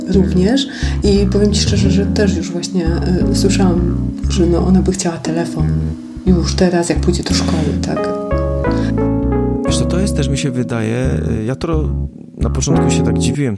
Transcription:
Already playing: reed electric piano B3 D#4 E4 B4 C#5
0.13 fretless electric bass D#2
0.82 fretless electric bass C#2
1.04 fretless electric bass C#2
1.16 fretless electric bass B1
1.50 fretless electric bass D#2
1.84 fretless electric bass E2, reed electric piano F#3 G#3 C#4
2.87 fretless electric bass C#2
3.21 fretless electric bass A1, reed electric piano G#3 B3 C#4
3.78 fretless electric bass B1
4.23 fretless electric bass C#2
5.25 reed electric piano B3 D#4 E4
5.59 fretless electric bass D#2
6.16 muted fretless electric bass stroke
6.27 fretless electric bass C#2
6.96 fretless electric bass C#2
7.29 fretless electric bass E2, reed electric piano F#3 G#3 C#4
7.96 reed electric piano G#4 D#5
8.31 fretless electric bass C#2, reed electric piano E4 C#5
8.64 fretless electric bass A1, reed electric piano A3 B3 C#4 E4 B4
8.98 reed electric piano C#4 A4
9.23 fretless electric bass B1
9.32 reed electric piano B3 G#4
9.65 fretless electric bass C#2, reed electric piano E3 B3 D#4 E4 C#5
11.04 fretless electric bass D#2
11.61 muted fretless electric bass stroke
11.73 fretless electric bass C#2
12.41 fretless electric bass C#2
12.70 reed electric piano E3 B3 C#4
12.75 fretless electric bass E2, reed electric piano F#4 G#4

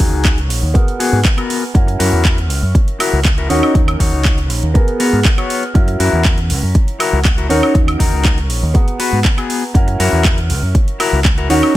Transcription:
Already playing: grand piano C#4 D#4 F#4 A#4
0.00 fingered electric bass D#2, clean electric guitar D#4 F#4 G#4, kick, open hi-hat
0.12 fingered electric bass C#2
0.25 kick, clap, closed hi-hat
0.38 closed hi-hat
0.50 fingered electric bass A#1, open hi-hat
0.62 fingered electric bass D#2
0.74 grand piano B3 F#4 G#4 A#4, muted clean electric guitar stroke, kick, closed hi-hat
0.88 closed hi-hat
1.00 clean electric guitar B3 F#4 G#4, open hi-hat
1.12 fingered electric bass G#2
1.25 kick, clap, closed hi-hat
1.37 clean electric guitar B3 F#4 A#4, closed hi-hat, high woodblock
1.50 open hi-hat
1.74 fingered electric bass F#2, grand piano C#4 E4 F#4 A#4, kick, closed hi-hat
1.87 muted clean electric guitar stroke, closed hi-hat
1.99 fingered electric bass F#2, clean electric guitar E4 F#4 A#4, open hi-hat
2.12 fingered electric bass E2
2.25 kick, clap, closed hi-hat
2.38 closed hi-hat
2.50 fingered electric bass C#2, open hi-hat
2.62 fingered electric bass F#2
2.75 muted clean electric guitar stroke, kick, closed hi-hat
2.88 closed hi-hat
3.00 clean electric guitar E4 F#4 A#4, open hi-hat, high woodblock
3.13 fingered electric bass C#2
3.25 kick, clap, closed hi-hat
3.38 clean electric guitar E4 F#4 A#4, closed hi-hat
3.49 fingered electric bass D#2, grand piano C#4 D#4 F#4 A#4, clean electric guitar D#4 F#4 C#5, open hi-hat
3.63 high woodblock
3.75 fingered electric bass D#2, kick, closed hi-hat
3.88 muted clean electric guitar stroke, closed hi-hat, high woodblock
4.00 fingered electric bass D#2, clean electric guitar D#4 F#4 C#5, kick, open hi-hat
4.13 fingered electric bass C#2
4.25 kick, clap, closed hi-hat
4.38 closed hi-hat
4.50 fingered electric bass A#1, open hi-hat
4.63 fingered electric bass D#2, closed hi-hat
4.74 grand piano B3 F#4 G#4 A#4, muted clean electric guitar stroke, kick, closed hi-hat
4.88 closed hi-hat
5.00 clean electric guitar B3 F#4 A#4, open hi-hat
5.13 fingered electric bass G#2
5.25 kick, clap, closed hi-hat
5.38 clean electric guitar B3 F#4 C#5, closed hi-hat, high woodblock
5.50 open hi-hat
5.63 closed hi-hat
5.74 fingered electric bass F#2, grand piano C#4 E4 F#4 A#4, kick, closed hi-hat
5.88 muted clean electric guitar stroke, closed hi-hat
6.00 fingered electric bass F#2, clean electric guitar E4 F#4 A#4, open hi-hat
6.13 fingered electric bass E2
6.25 kick, clap, closed hi-hat
6.38 closed hi-hat
6.50 fingered electric bass C#2, open hi-hat
6.63 fingered electric bass F#2
6.75 muted clean electric guitar stroke, kick, closed hi-hat
6.88 closed hi-hat
7.00 clean electric guitar E4 F#4 A#4, open hi-hat, high woodblock
7.13 fingered electric bass C#2
7.25 kick, clap, closed hi-hat
7.38 clean electric guitar E4 F#4 A#4, closed hi-hat
7.49 fingered electric bass D#2, grand piano C#4 D#4 F#4 A#4, clean electric guitar D#4 F#4 C#5, open hi-hat
7.63 high woodblock
7.75 fingered electric bass D#2, kick, closed hi-hat
7.87 muted clean electric guitar stroke, closed hi-hat, high woodblock
7.99 fingered electric bass D#2, clean electric guitar D#4 F#4 A#4, kick, open hi-hat
8.12 fingered electric bass C#2
8.25 kick, clap, closed hi-hat
8.38 closed hi-hat
8.50 fingered electric bass A#1, open hi-hat
8.63 fingered electric bass D#2
8.74 grand piano B3 F#4 G#4 A#5, muted clean electric guitar stroke, kick, closed hi-hat
8.88 closed hi-hat
9.00 clean electric guitar B3 F#4 B4, open hi-hat
9.12 fingered electric bass G#2
9.25 kick, clap, closed hi-hat
9.37 clean electric guitar B3 F#4 G#4, closed hi-hat, high woodblock
9.50 open hi-hat
9.74 fingered electric bass F#2, grand piano C#4 E4 F#4 A#4, kick, closed hi-hat
9.87 muted clean electric guitar stroke, closed hi-hat
9.99 fingered electric bass F#2, clean electric guitar E4 F#4 A#4, open hi-hat
10.12 fingered electric bass E2
10.25 kick, clap, closed hi-hat
10.38 closed hi-hat
10.50 fingered electric bass C#2, open hi-hat
10.62 fingered electric bass F#2
10.75 muted clean electric guitar stroke, kick, closed hi-hat
10.88 closed hi-hat
11.00 clean electric guitar E4 F#4 A#4, open hi-hat, high woodblock
11.12 fingered electric bass C#2
11.25 kick, clap, closed hi-hat
11.38 clean electric guitar E4 F#4 A#4, closed hi-hat
11.49 fingered electric bass D#2, grand piano C#4 D#4 F#4 A#4, clean electric guitar D#4 F#4 C#5, open hi-hat
11.63 high woodblock

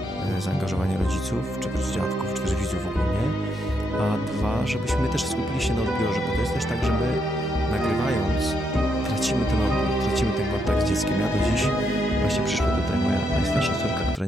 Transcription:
Already playing: french horn section B3
0.02 double bass section G1, tuba G1, cello section G2, french horn section F3, viola section B3 G4, violin section D5 F5 G5
0.28 viola section D4 F4, violin section B4 G5, taiko low-mid
0.52 double bass section G1, tuba G1, cello section G2, viola section B3 G4, violin section D5 F5, taiko mid
0.77 viola section D4 F4, violin section B4 G5, taiko low
1.01 tuba C2, double bass section C2, french horn section G3 D#4, viola section G3, woodwind section G3 G4 C5 D#5, cello section C4, violin section C5 D#5, trumpet C5, taiko
1.74 cello section D#4, taiko
1.98 french horn section G3 D#4, cello section G4, trumpet C5
2.48 taiko
2.72 cello section F4
2.94 tuba G#1, double bass section G#1, woodwind section G#3 D#4 B4, viola section G#3, french horn section G#3 D#4, cello section D#4, trumpet B4, violin section B4, taiko
3.69 taiko
3.92 french horn section G#3 D#4, cello section C#4, trumpet B4
4.41 cello section B3, taiko
4.88 tuba E1, double bass section E2, woodwind section G3 B3 G5, viola section G3, french horn section G3 B3, cello section E4, trumpet B4, violin section G5, taiko
5.62 cello section G4, taiko
5.87 french horn section G3 B3, cello section B4, trumpet B4
6.34 taiko
6.59 cello section A4
6.82 tuba D#2, double bass section D#2, french horn section G3 A#3, woodwind section D#4 A#4, cello section G4, trumpet D#5, violin section D#5, taiko
7.55 taiko
7.79 french horn section G3 A#3, cello section F4, trumpet D#5
8.27 cello section D#4, taiko
8.73 double bass section C2, tuba C2, timpani C3, french horn section G3 C4, viola section G3, cello section C4, trumpet D#5, violin section G5, taiko
8.77 woodwind section C5
9.47 cello section D#4, taiko
9.70 french horn section G3 C4, cello section G4, trumpet D#5, taiko mid
10.19 taiko
10.43 cello section F4
10.65 tuba G#1, double bass section G#1, french horn section G#3 B3, woodwind section G#3 B4 D#5, viola section B3, cello section D#4, violin section D#5 G#5, trumpet D#5, taiko
11.39 cello section F4, taiko
11.61 french horn section G#3 B3, cello section G#4, trumpet D#5, taiko mid
12.12 taiko
12.35 cello section G4
12.58 tuba E1, double bass section E2, french horn section G3 B3, woodwind section G3 G4 E5, cello section B3, trumpet E5, violin section E5 G5, taiko
13.32 cello section D4, taiko
13.55 french horn section G3 B3, cello section E4, trumpet E5, taiko mid
14.04 cello section B3, taiko

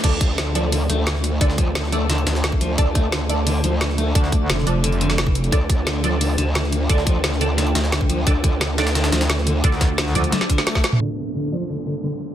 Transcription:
Already playing: ambient pad A3 D4 F4
0.04 wobble bass D2, clean electric guitar D3, synth stab D4 A4 D5, ambient pad D5, kick, closed hi-hat, crash
0.21 kick, closed hi-hat
0.38 clean electric guitar D3, snare, closed hi-hat
0.55 clean electric guitar F3, synth stab D4 A4 D5, closed hi-hat
0.72 clean electric guitar D3, closed hi-hat, open hi-hat
0.90 wobble bass D2, clean electric guitar A3, closed hi-hat
1.07 clean electric guitar D3, snare, closed hi-hat
1.15 snare
1.24 closed hi-hat
1.41 wobble bass D2, clean electric guitar D3, synth stab D4 A4 D5, kick, closed hi-hat
1.50 snare
1.58 clean electric guitar F3, kick, closed hi-hat
1.75 clean electric guitar D3, snare, closed hi-hat
1.84 snare
1.92 clean electric guitar A3, synth stab D4 A4 D5, closed hi-hat
2.10 clean electric guitar D3, snare, closed hi-hat
2.18 closed hi-hat
2.27 wobble bass D2, snare, closed hi-hat
2.35 snare
2.44 clean electric guitar D3, snare, closed hi-hat
2.52 kick
2.61 clean electric guitar F3, closed hi-hat
2.78 wobble bass D2, clean electric guitar D3, synth stab D4 A4 D5, kick, closed hi-hat
2.95 clean electric guitar A3, kick, closed hi-hat
3.12 clean electric guitar D3, snare, closed hi-hat
3.29 synth stab D4 A4 D5, closed hi-hat
3.47 clean electric guitar D3, closed hi-hat, open hi-hat
3.64 wobble bass D2, clean electric guitar F3, closed hi-hat
3.81 clean electric guitar D3, snare, closed hi-hat
3.90 snare
3.98 clean electric guitar A3, closed hi-hat
4.15 wobble bass D2, clean electric guitar D3, synth stab D4 A4 D5, kick, closed hi-hat
4.24 snare
4.32 kick, closed hi-hat
4.49 wobble bass F1, clean electric guitar D3, snare, closed hi-hat
4.58 snare
4.67 wobble bass F1, clean electric guitar F3, synth stab D4 A4 D5, closed hi-hat
4.84 clean electric guitar D3, closed hi-hat
4.92 closed hi-hat
5.01 clean electric guitar D3, closed hi-hat
5.10 snare, closed hi-hat
5.18 clean electric guitar E3, snare, closed hi-hat
5.27 kick
5.35 closed hi-hat
5.44 closed hi-hat
5.52 wobble bass D2, clean electric guitar D3, synth stab D4 A4 D5, ambient pad G5, kick, closed hi-hat
5.69 kick, closed hi-hat
5.87 clean electric guitar D3, snare, closed hi-hat
6.04 clean electric guitar F3, synth stab D4 A4 D5, closed hi-hat
6.21 clean electric guitar D3, closed hi-hat, open hi-hat
6.38 wobble bass D2, clean electric guitar D3, closed hi-hat
6.55 clean electric guitar D3, snare, closed hi-hat
6.64 snare
6.72 closed hi-hat
6.89 wobble bass D2, clean electric guitar D3, synth stab D4 A4 D5, kick, closed hi-hat
6.98 snare
7.07 clean electric guitar F3, kick, closed hi-hat
7.24 clean electric guitar D3, snare, closed hi-hat
7.32 snare
7.41 clean electric guitar D3, synth stab D4 A4 D5, closed hi-hat
7.58 clean electric guitar D3, snare, closed hi-hat
7.67 closed hi-hat
7.75 wobble bass D2, snare, closed hi-hat
7.84 snare
7.92 clean electric guitar D3, snare, closed hi-hat
8.01 kick
8.09 clean electric guitar F3, closed hi-hat
8.27 wobble bass D2, clean electric guitar D3, synth stab D4 A4 D5, kick, closed hi-hat
8.44 clean electric guitar D3, kick, closed hi-hat
8.61 clean electric guitar D3, snare, closed hi-hat
8.78 synth stab D4 A4 D5, snare, closed hi-hat
8.87 snare, closed hi-hat
8.95 clean electric guitar D3, snare, closed hi-hat
9.04 snare, closed hi-hat
9.12 wobble bass D2, clean electric guitar F3, snare, closed hi-hat
9.21 snare, closed hi-hat
9.30 clean electric guitar D3, snare, closed hi-hat
9.38 snare
9.47 clean electric guitar D3, closed hi-hat
9.64 wobble bass D2, clean electric guitar D3, synth stab D4 A4 D5, kick, closed hi-hat
9.72 snare
9.81 kick, snare, closed hi-hat
9.98 clean electric guitar D3, snare, closed hi-hat
10.07 snare
10.15 wobble bass D2, clean electric guitar F3, synth stab D4 A4 D5, closed hi-hat
10.24 closed hi-hat
10.32 clean electric guitar D3, snare, closed hi-hat, high tom
10.41 snare, closed hi-hat
10.49 clean electric guitar D3, kick, closed hi-hat
10.58 snare, closed hi-hat
10.67 clean electric guitar A3, snare, closed hi-hat, open hi-hat
10.75 kick, snare
10.84 snare, closed hi-hat
10.92 mid tom
11.01 clean electric guitar D3, ambient pad A3 D4 F4 D5, synth stab D4 A4 D5, closed hi-hat, downlifter
11.18 closed hi-hat
11.35 clean electric guitar D3, closed hi-hat
11.52 clean electric guitar F3, synth stab D4 A4 D5, closed hi-hat
11.70 clean electric guitar D3, closed hi-hat
11.87 clean electric guitar D3, closed hi-hat
12.04 clean electric guitar D3, closed hi-hat
12.21 closed hi-hat

